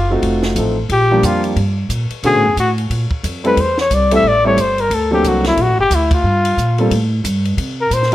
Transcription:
Already playing: F#1 F4
0.10 A3 C4 D#4 F4 F#4
0.22 F1, kick, ride
0.42 snare
0.55 A1 F3 A3 C4 D#4 A4, kick, hi-hat pedal, ride
0.89 A#1 G4, kick, ride
1.11 F3 G3 A#3 D4 G4
1.23 F2 F4, kick, hi-hat pedal, ride
1.44 ride
1.56 G2, kick, ride
1.89 A#2, kick, hi-hat pedal, ride
2.10 muted upright bass stroke, ride
2.23 B2 D3 A3 B3 C#4 F#4 G#4, kick, ride
2.34 A2
2.46 F#2
2.57 A2 F#4, kick, hi-hat pedal, ride
2.78 ride
2.90 A#2, kick, ride
3.11 kick
3.23 F2, kick, hi-hat pedal, ride
3.44 G3 A3 C4 E4 A4 B4, ride
3.57 E2 C5, kick, ride
3.78 C#5, snare
3.90 C2 D5, kick, hi-hat pedal, ride
4.11 G3 A3 C4 E4 A4 E5, ride
4.23 A1, kick
4.28 D5
4.44 G3 A3 C4 E4 A4 C#5
4.57 G1, kick, hi-hat pedal, ride
4.61 C5
4.78 A#4, ride
4.90 D2, kick, ride
4.94 A4
5.11 F#3 A#3 C4 D4 G4 A4
5.24 C2, kick, hi-hat pedal, ride
5.28 F#4
5.44 E4, snare, ride
5.57 A#1, kick, ride
5.62 F#4
5.68 A1
5.79 F#1 G4
5.90 D2, kick, hi-hat pedal, ride
5.95 E4
6.11 F4, kick, ride
6.23 G2
6.45 ride
6.57 A#2, kick, hi-hat pedal
6.78 G3 A#3 C4 F4 A4, ride
6.91 A2, kick, ride
7.24 G2, kick, hi-hat pedal, ride
7.45 ride
7.57 C3, kick, ride
7.81 A#4
7.90 A#2 C5, kick, hi-hat pedal, ride
8.02 snare

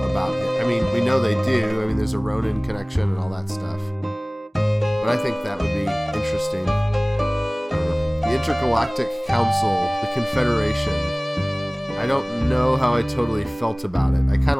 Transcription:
Already playing: C2 C3 C5
0.03 D#5
0.09 D#5
0.16 D#5
0.25 D#4 G4 C5 D#5
0.32 D#5
0.41 D#5
0.48 D#5
0.55 D#5
0.64 D#5
0.72 D#5
0.79 G2 G3 D#5
0.87 D#5
0.94 D#5
1.02 D#5
1.08 D#5
1.16 D#5
1.24 D#5
1.32 D#4 G4 C5 D#5
1.39 D#5
1.47 D#5
1.54 D#5
1.63 D#5
1.70 D#5
1.89 C2 C3
2.42 D#4 G4 C5
2.95 G2 G3
3.49 D#4 G4 C5
4.02 D#4 G4 C5
4.55 G#1 G#3 C5 D#5
4.82 G#4 C5
5.08 C4 D#4 G#4 B4 D5
5.60 D#2 D#3 C5 D#5
5.87 D5 F5
6.07 D5 F5
6.13 D#4 G#4 C5 D#5
6.66 G#1 G#3 G#4 D5
6.92 G#4 C5
7.18 C4 D#4 G#4 B4 D5
7.71 D#2 D#3 C5 D#5
8.23 D#4 G#4 C5 D5 F5
8.50 D5 F5
8.76 D#4 G#4 C5 D#5
9.28 G1 G3 D5 G5
9.81 D4 G4 B4
10.33 D2 D3
10.86 D4 G4 B4
11.37 G1 G3
11.88 D4 G4 B4
12.40 D2 D3
12.92 D4 G4 B4
13.44 D4 G4 B4
13.95 C2 C3
14.46 C4 D#4 G4

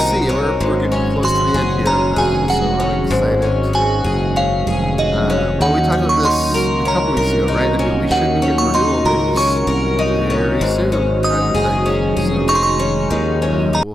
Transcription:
Already playing: C2 D#3 F#3 A#3 C#4 D#4 F#4 A#4 C5
0.00 A#5
0.29 C#4
0.60 G#1 G#2 G#3 C#4
0.92 C#4
1.23 F#4 C6
1.54 F#1 G#4
1.86 C#4 A#5
2.16 F1 G#4 G#5
2.48 F#4 F#5
2.80 C#4
3.11 G#1 G#2 G#4
3.42 C#4
3.73 F#4 G#5
4.04 F#1 G#4
4.36 C#4 F5
4.67 F1 G#4
4.98 F#4 D#5
5.30 C#4
5.60 D#2 D#3 A#3 F#4 F#5
5.92 C#4
6.09 C#6
6.23 D#4 C6
6.54 C#2 A#4
6.85 C#4 A#5
7.17 C2 A#4
7.48 D#4
7.79 C#4
8.11 D#2 D#3 F#5
8.42 C#4
8.58 C#6
8.74 D#4 C6
9.05 C#2 A#4 A#5
9.36 C#4 C#6
9.67 C2 A#4
9.99 D#4
10.30 C#4
10.60 G#1 G#2 D#3 F#3 G#3
10.92 C#4
11.23 D#4 D#6
11.54 F#1 G#4
11.86 C#4
12.17 F1 G#4
12.48 D#4 C#6
12.55 C6
12.63 C#6
12.79 C#4
13.10 D#2 D#3 F3 F#3
13.42 C#4
13.73 D#4 A#5

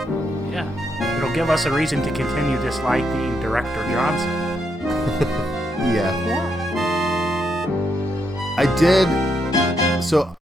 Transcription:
0.05 G1 G2 D#3 G3 A#3 D#4 G4
0.77 A#5
0.98 A#1 A#2 C#3 F3 A#3 C#4 F4 C#5 F5 G#5
1.23 A#5
1.47 A#5
1.72 G#5
1.92 C2 C3 F3 G#3 C4 F4 C5 G5
1.96 F4
2.18 G#4 C5 F5
2.66 G4 C5 E5
2.86 C2 C3 E3 G3 C4 E4
3.62 C5 F5 G#5
3.83 F2 C3 F3 G#3 C4 F4
3.88 F4
4.56 F5
4.76 F5
4.80 D#2 C3 D#3 F#3 G#3 C4 F#4 D#5
4.84 D#4 F#4 C5 D#5
5.03 F5
5.27 D#5
5.31 D#5
5.51 F5
5.72 G#5
5.76 F2 C#3 F3 G#3 C#4 F4 G5
5.80 F4 C#5
6.01 G#5
6.26 A#5
6.49 G#5
6.55 G5 G#5
6.63 G#5
6.70 F2 D#3 F3 A3 C4 D#4 F4 C6
6.75 D#5 A5 C6
7.64 G1 G2 D3 G3 B3 D4 G4
8.36 B5
8.58 C2 C3 F3 G#3 C4 F4 G#4 F5
8.62 G#4 C5
8.83 A#4 E5 G5
9.05 C2 C3 E3 A#3 C4 E4 G4 A#4
9.42 C5
9.54 F2 C3 F3 G#3 C4 F4 C5 F5 G#5 C6
9.77 F2 C3 F3 G#3 C4 F4 C5 F5 G#5 C6
9.81 G#5

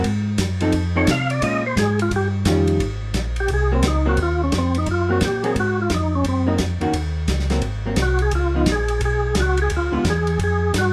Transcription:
0.04 G#2, kick, ride
0.38 F#2, kick, snare, hi-hat pedal, ride
0.60 F3 C4 D#4 A4, ride
0.72 F2, kick, ride
0.96 F3 C4 D#4 A4 C#5
1.07 C3 F5, kick, snare, hi-hat pedal, ride
1.30 D5, ride
1.42 A#2 G#3 C#4 F4 D#5, kick, ride
1.66 C5
1.76 G#2 G#4, kick, snare, hi-hat pedal, ride
1.99 F4, ride
2.11 G2, kick, ride
2.16 G4
2.45 F2 D#3 G3 C#4 F4, kick, snare, hi-hat pedal, ride
2.67 ride
2.79 G#1, kick, ride
3.14 A#1, kick, snare, hi-hat pedal, ride
3.36 ride
3.40 G4
3.48 C2, kick, ride
3.54 G#4
3.72 F#3 A#3 C4
3.83 C#2, kick, snare, hi-hat pedal, ride
3.88 D#4
4.06 F#3 A#3 C4 F#4
4.17 D#2, kick, ride
4.23 F4
4.44 C#4
4.52 F2, kick, snare, hi-hat pedal, ride
4.58 C4
4.75 D#4, ride
4.86 F#2, kick, ride
4.91 F4
5.09 F#3 A#3 C4 F#4
5.21 A#2, kick, snare, hi-hat pedal, ride
5.25 G4
5.43 F#3 A#3 C4 G#4, ride
5.55 G#2, kick, ride
5.60 F#4
5.81 F4
5.90 F2, kick, snare, hi-hat pedal, ride
5.95 D#4
6.15 C#4
6.24 F#2, kick, ride
6.28 C4
6.47 F#3 A#3 C4 D#4
6.58 F2, kick, snare, hi-hat pedal, ride
6.80 F2 D#3 A#3 C#4 F#4, ride
6.93 D#2, kick, ride
7.28 C#2, kick, snare, hi-hat pedal, ride
7.40 snare
7.50 F#3 A#3 C4, snare, ride
7.62 G#1, kick, ride
7.86 F#3 A#3 C4
7.96 C2, kick, snare, hi-hat pedal, ride
8.02 F#4
8.19 G#4, ride
8.31 C#2, kick, ride
8.35 F4
8.55 F3 B3 D#4
8.66 A#1, kick, snare, hi-hat pedal, ride
8.72 G#4
8.88 ride
9.01 B1, kick, ride
9.05 G#4
9.35 C#2, kick, snare, hi-hat pedal, ride
9.40 F#4
9.57 ride
9.62 G#4
9.70 D2, kick, ride
9.77 F4
9.92 D2 D3 G#3 B3 F4
10.04 E2, kick, snare, hi-hat pedal, ride
10.10 G#4
10.27 ride
10.39 F2, kick, ride
10.44 G#4
10.73 G2, kick, snare, hi-hat pedal, ride
10.78 F#4

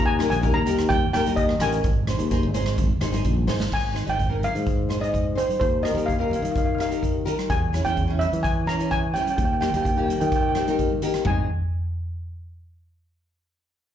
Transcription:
Already playing: D#2
0.06 G#5
0.19 D#4 G4 A#4, cross-stick, closed hi-hat, high conga, low conga
0.30 A#1 G#5, closed hi-hat
0.42 D#4 G4 A#4, kick, closed hi-hat
0.54 D#2 A#5
0.66 D#4 G4 A#4, closed hi-hat, high conga, low conga
0.79 cross-stick, closed hi-hat
0.89 G5, kick, closed hi-hat, high conga, low conga
1.13 D#2 D#4 G4 A#4 G5, cross-stick, closed hi-hat
1.25 D#4 G4 A#4, closed hi-hat, high conga
1.36 D#5, kick, closed hi-hat
1.49 cross-stick, high conga
1.60 A1 D#4 G4 A#4 G#5, cross-stick, closed hi-hat, low conga
1.72 closed hi-hat
1.84 G#1, kick, closed hi-hat
2.07 D#4 G#4 C5, cross-stick, closed hi-hat, high conga, low conga
2.19 D#2, closed hi-hat
2.31 D#4 G#4 C5, kick, closed hi-hat
2.43 G#1
2.54 D#4 G#4 C5, closed hi-hat, high conga, low conga
2.66 cross-stick, closed hi-hat
2.78 kick, closed hi-hat, high conga, low conga
3.01 G#1 D#4 G#4 C5, cross-stick, closed hi-hat
3.12 D#4 G#4 C5, closed hi-hat, high conga
3.24 A#1, kick, closed hi-hat
3.38 high conga
3.47 G#1 D#4 G#4 C5, snare, low conga
3.60 snare
3.72 G#1 G#5, kick, crash
3.93 D#4 G#4 C5, cross-stick, closed hi-hat
4.06 G#1 D#4 G#4 D#5 G5, closed hi-hat, high conga
4.19 kick, closed hi-hat, low conga
4.29 D#4 G#4 A#4
4.43 F5, closed hi-hat, high conga, low conga
4.55 G#2, closed hi-hat, high conga
4.67 kick, closed hi-hat
4.89 D#4 G#4 C5, cross-stick, closed hi-hat
4.99 D#4 G#4 D#5
5.03 closed hi-hat
5.14 kick, closed hi-hat
5.35 D#4 G#4 C5, closed hi-hat, low conga
5.50 closed hi-hat, high conga
5.60 D#2 C5, kick, closed hi-hat
5.82 D#4 G4 A#4 D#5, cross-stick, closed hi-hat
5.94 D#2 D#4 G4 A#4, closed hi-hat, high conga
6.06 F5, kick, closed hi-hat, low conga
6.13 F5
6.18 D#4 G4 A#4 F5
6.30 F5, closed hi-hat, high conga, low conga
6.36 F5
6.42 D#3 F5, closed hi-hat, high conga
6.51 F5
6.56 F5, kick, closed hi-hat
6.65 F5
6.75 D#4 G4 A#4 F5
6.80 F5, cross-stick, closed hi-hat
6.89 D#4 G4 A#4, closed hi-hat
7.03 kick, closed hi-hat
7.25 D#4 G4 A#4, closed hi-hat, low conga
7.39 cross-stick, closed hi-hat, high conga
7.50 E2 G#5, kick, closed hi-hat
7.73 C#4 E4 G#4, cross-stick, closed hi-hat
7.85 E2 C#4 E4 G#4 G5, closed hi-hat
7.97 kick, closed hi-hat, low conga
8.07 C#4 E4 G#4
8.19 E5, closed hi-hat, high conga, low conga
8.33 E3, closed hi-hat, high conga
8.43 G#5, kick, closed hi-hat
8.67 C#4 E4 G#4 A#5, cross-stick, closed hi-hat
8.78 C#4 E4 G#4, closed hi-hat
8.91 G#5, kick, closed hi-hat
9.14 C#4 E4 G#4 G5, closed hi-hat, low conga
9.22 G5
9.27 G5, closed hi-hat, high conga
9.37 D#2 G5, kick, closed hi-hat
9.45 G5
9.53 G5
9.60 A#3 D#4 G4 G5, cross-stick, closed hi-hat
9.70 A#3 D#4 G5
9.74 D#2 G4 G5, closed hi-hat, high conga
9.82 G5, kick, closed hi-hat, low conga
9.89 G5
9.97 A#3 D#4 G4 G5
10.06 G5, closed hi-hat, high conga, low conga
10.13 G5
10.20 D#3 G5, closed hi-hat, high conga
10.27 G5
10.32 G5, kick, closed hi-hat
10.41 G5
10.49 G5
10.55 A#3 D#4 G4 G5, cross-stick, closed hi-hat, low conga
10.67 A#3 D#4 G4, closed hi-hat, high conga
10.79 kick, closed hi-hat, high conga
10.90 high conga
11.02 A#3 D#4 G4, closed hi-hat, low conga
11.14 cross-stick, closed hi-hat, low conga
11.25 G#1 C4 D#4 G#4 G#5, kick, floor tom, high conga

